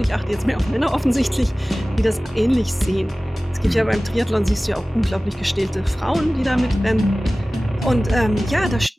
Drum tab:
HH |x-x-x-x-x-x-x-x-|x-x-x-x-x-x-x-x-|x-x-x-x-x-x-x---|x-x-x-x-x-x-x-x-|
SD |----o-------o---|----o-------o---|----o-------o-oo|-o--o-------o---|
BD |o---o-----o---o-|----o-----o-----|o---o-----o-----|o---o-----o-----|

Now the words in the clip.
Ich achte jetzt mehr auf Männer offensichtlich, die das ähnlich sehen. Es gibt mhm. ja beim Triathlon, siehst du ja auch unglaublich gestählte Frauen, die da mitrennen. Und ähm, ja, da,